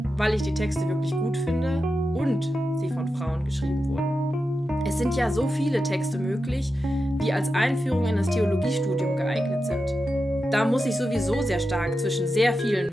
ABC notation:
X:1
M:9/8
L:1/16
Q:3/8=56
K:Dbmix
V:1 name="Vibraphone"
z16 z2 | z16 z2 | z8 z2 e2 c2 d2 e2 | d2 d4 e2 d c3 B4 A2 |]
V:2 name="Tine electric piano"
z2 E2 _F2 G2 F2 G2 F2 F2 C2 | z2 D2 E2 F2 E2 F2 E2 E2 B,2 | z2 D2 E2 F2 E2 F2 E2 E2 B,2 | F2 D2 D2 C2 D2 E2 F4 F2 |]
V:3 name="Fingered electric bass" clef=bass
D,,4 D,4 _F,,4 D,6 | D,,4 D,4 D,,4 D,6 | D,,4 D,4 G,,4 D,6 | D,,4 D,4 A,,,4 D,6 |]